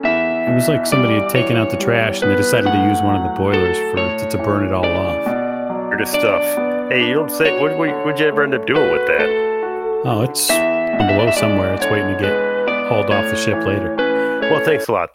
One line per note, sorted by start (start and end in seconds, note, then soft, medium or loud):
0.03 2.61 E2 medium
0.03 0.88 E5 medium
0.47 2.17 B2 soft
0.91 1.78 G3 soft
0.91 1.35 D5 medium
1.35 2.61 E3 soft
1.35 2.18 C#5 medium
1.79 2.63 G3 medium
2.22 2.65 B3 soft
2.22 2.67 B4 medium
2.65 3.92 A2 medium
2.65 3.55 F#5 medium
3.09 3.93 F#3 soft
3.53 3.95 F#4 soft
3.53 3.93 A4 medium
3.96 5.23 A2 medium
3.96 4.80 C#5 medium
4.39 5.24 E3 soft
4.82 5.25 C#3 soft
4.82 6.13 D5 medium
5.26 7.83 B2 medium
5.70 7.40 F#3 soft
6.13 6.99 D4 soft
6.13 7.40 D5 medium
6.57 7.84 B3 soft
7.00 7.85 D4 medium
7.44 7.86 F#4 soft
7.44 8.71 C#5 medium
7.88 10.04 D3 medium
8.32 9.16 A3 soft
8.75 9.61 F#4 medium
8.75 9.19 B4 medium
9.18 10.45 A3 soft
9.18 10.13 A4 medium
9.62 10.47 F#4 medium
10.06 10.48 D3 medium
10.49 13.06 E2 medium
10.49 11.01 E5 medium
10.93 12.63 B2 soft
11.00 11.09 F#5 medium
11.09 11.18 E5 medium
11.19 11.27 D5 medium
11.27 11.36 E5 medium
11.37 12.22 G#3 medium
11.37 11.81 D5 medium
11.80 13.06 D3 medium
11.80 12.23 C#5 medium
12.24 13.08 G#3 medium
12.24 12.68 B4 medium
12.67 13.09 B3 medium
12.67 13.08 D5 medium
13.11 14.85 A2 medium
13.11 13.94 C#5 medium
13.53 14.85 E3 soft
13.98 14.83 C#4 medium
13.98 14.38 B4 medium
14.41 14.85 A3 soft
14.41 14.85 C#5 medium